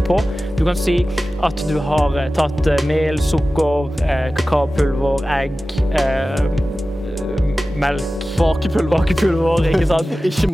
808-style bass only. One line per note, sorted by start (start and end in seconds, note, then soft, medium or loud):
0.00 0.56 G1 loud
0.58 0.97 G1 loud
0.98 1.94 G1 loud
1.98 2.56 D2 loud
2.58 3.16 D2 loud
3.19 3.95 D2 loud
3.99 4.37 D2 loud
4.38 4.77 D2 loud
4.78 5.74 G1 loud
5.78 6.20 G1 loud
6.18 6.37 G2 medium
6.38 7.34 G1 loud
7.38 8.34 G1 medium
8.38 8.96 D2 loud
8.98 9.56 D2 loud
9.58 10.35 D3 loud
10.38 10.49 D3 loud